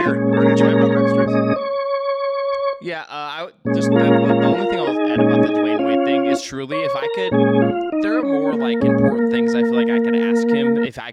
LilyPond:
<<
  \new Staff \with { instrumentName = "Tonewheel organ" } { \time 12/8 \key bes \minor \tempo 4. = 66 r8 <a' bes'>4 des''8 ees''8 des''2 r4. | r8 <f' a' bes'>8 <f' bes'>8 <f' bes'>8 <ees' aes'>8 <ees' aes'>8 <ees' aes'>8 <des' f'>4 r8 des''8 bes'8 | aes'8 f'8 ees'8 des'8 bes8 r8 bes2. | }
  \new Staff \with { instrumentName = "Tonewheel organ" } { \clef bass \time 12/8 \key bes \minor <bes, aes des'>2 <bes, aes des'>8 r2. r8 | <bes, aes des'>4. r4 <bes, aes des'>8 r2. | <bes, aes des'>8 r2 <bes, aes des'>8 r2. | }
>>